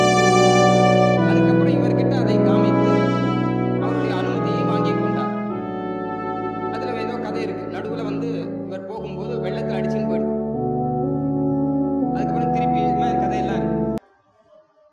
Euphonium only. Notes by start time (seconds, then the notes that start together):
Already playing: F#4
1.19 E4
1.70 D4
2.21 C#4
3.24 B3
3.79 C#4
4.34 D4
4.92 E4
5.51 F#4
8.97 A3
10.54 B3
11.03 C#4
12.02 B3
13.49 A3